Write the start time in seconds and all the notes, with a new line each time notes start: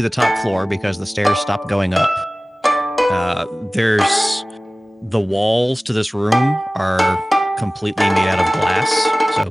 Already playing: A2
0.20 A2 A4
1.25 D3 D5
1.70 B4
1.96 E5
2.64 D3 D5
2.98 B4
3.99 A2 G4
4.20 A4
6.32 G4
6.99 A4
7.31 G4
7.98 A2 A4
8.10 A4
8.16 A4
8.23 A4
8.32 A4
8.39 A4
8.46 A4
8.54 A4
8.62 A4
8.70 A4
8.76 A4
8.82 A4
8.91 A4
8.96 A4
9.05 A4
9.13 A4
9.20 A4
9.28 A4
9.36 A4